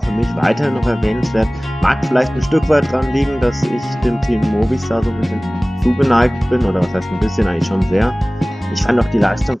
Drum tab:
HH |xxxxxxxx|xxxxxxxx|xxxxxxxo|xxxxxxxx|
SD |-oo---o-|--o---o-|--o---o-|-oo---o-|
BD |oo--oo-o|-o--oo-o|oo--oo-o|-o--oo-o|

HH |xxxxxxxx|xxxxxxxx|
SD |-oo---o-|--o---o-|
BD |oo--oo-o|oo--oo-o|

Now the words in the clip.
für mich weiter noch erwähnenswert. Mag vielleicht ein Stück weit dran liegen, dass ich dem Team Movistar so ein bisschen zugeneigt bin, oder was heißt ein bisschen, eigentlich schon sehr. Ich fand auch die Leistung